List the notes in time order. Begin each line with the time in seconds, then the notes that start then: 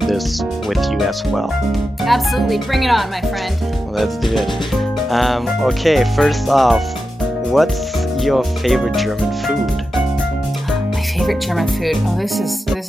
Already playing: D#5
0.00 D#2 A#3 D#4 F#4, cross-stick, closed hi-hat
0.14 closed hi-hat
0.25 kick, closed hi-hat
0.39 A#3 D#4 F#4
0.50 D#2, closed hi-hat
0.63 cross-stick, closed hi-hat
0.75 C#2 G#3 C#4 F4 C#5, kick, closed hi-hat
1.00 G#1 D#5, cross-stick, closed hi-hat
1.12 closed hi-hat
1.24 G#3 C#4 G#4, kick, closed hi-hat
1.49 C#2 F5, closed hi-hat
1.62 G#3 C#4 D#4, closed hi-hat
1.74 kick, closed hi-hat
1.99 C#2 G#3 C#4 F4 F#5, cross-stick, closed hi-hat
2.12 closed hi-hat
2.24 G#5, kick, closed hi-hat
2.37 G#3 C#4 F4
2.48 C#2, closed hi-hat
2.61 cross-stick, closed hi-hat
2.73 D#2 A#3 D#4 G4 G5, kick, closed hi-hat
2.98 A#1, cross-stick, closed hi-hat
3.11 closed hi-hat
3.22 A#3 D#4 G4 D#5, kick, closed hi-hat
3.48 D#2, closed hi-hat
3.61 A#3 D#4 G4, closed hi-hat
3.73 kick, closed hi-hat
3.97 D#2 A#3 D#4 A#4, cross-stick, closed hi-hat
4.10 closed hi-hat
4.22 C2, kick, snare
4.35 A#3 D#4 G4, snare
4.48 A#1, snare
4.60 snare
4.72 G#1 C4 D#4 G#4 C5, kick, closed hi-hat, shaker
4.86 shaker
4.97 D#2 D#5, cross-stick, closed hi-hat
5.09 closed hi-hat
5.21 C4 D#4 G#4, kick, closed hi-hat, shaker
5.46 G#1 F5, closed hi-hat, shaker
5.58 C4 D#4 A#4, closed hi-hat
5.70 kick, closed hi-hat, shaker
5.84 shaker
5.95 G#1 C4 D#4 G#4 F#5, cross-stick, closed hi-hat, shaker
6.08 closed hi-hat, shaker
6.20 G#5, kick, closed hi-hat, shaker
6.33 C4 D#4 G#4
6.45 C#2, closed hi-hat, shaker
6.58 cross-stick, closed hi-hat, shaker
6.70 D#2 A#3 D#4 F#4 F#5, kick, closed hi-hat, shaker
6.84 shaker
6.95 A#1, cross-stick, closed hi-hat, shaker
7.08 closed hi-hat
7.19 A#3 D#4 F#4 D#5, kick, closed hi-hat, shaker
7.36 D#5
7.44 D#2 D#5, closed hi-hat, shaker
7.50 D#5
7.57 A#3 D#4 F#4, closed hi-hat
7.64 D#5
7.69 D#5, kick, closed hi-hat, shaker
7.79 D#5, shaker
7.87 D#5
7.94 D#2 A#3 D#4 F#4 D#5, cross-stick, closed hi-hat, shaker
8.04 D#5, closed hi-hat, shaker
8.10 D#5
8.17 D#5, kick, closed hi-hat, shaker
8.25 D#5
8.32 A#3 D#4 F#4
8.44 D#2, closed hi-hat, shaker
8.56 cross-stick, closed hi-hat, shaker
8.68 C#2 G#3 C#4 F4 C#5, kick, closed hi-hat, shaker
8.81 shaker
8.94 G#1 D#5, cross-stick, closed hi-hat, shaker
9.06 closed hi-hat
9.18 G#3 C#4 F4, kick, closed hi-hat, shaker
9.43 C#2 F5, closed hi-hat, shaker
9.56 G#3 C#4 F4, closed hi-hat
9.68 kick, closed hi-hat, shaker
9.82 shaker
9.93 C#2 G#3 C#4 F4 F#5, cross-stick, closed hi-hat, shaker
10.06 closed hi-hat, shaker
10.17 F5, kick, closed hi-hat, shaker
10.31 G#3 C#4 F4
10.43 C#3, closed hi-hat, shaker
10.56 cross-stick, closed hi-hat, shaker
10.68 G#1 G#3 C4 D#4 D#5, kick, closed hi-hat, shaker
10.93 D#2, cross-stick, closed hi-hat, shaker
11.06 closed hi-hat
11.18 G#3 C4 D#4 C5, kick, closed hi-hat, shaker
11.43 G#1, closed hi-hat, shaker
11.56 G#3 C4 D#4, closed hi-hat, shaker
11.67 kick, closed hi-hat, shaker
11.80 shaker
11.93 G#1 G#3 C4 D#4, cross-stick, closed hi-hat, shaker
12.05 closed hi-hat, shaker
12.30 G#3 C4 D#4
12.67 C#2 G#3 C#4 D#4 G#4, kick, crash, shaker
12.72 C#5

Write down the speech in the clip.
this with you as well. Absolutely. Bring it on, my friend. Let's do it. Um, okay, first off, what's your favorite German food? My favorite German food. Oh, this is this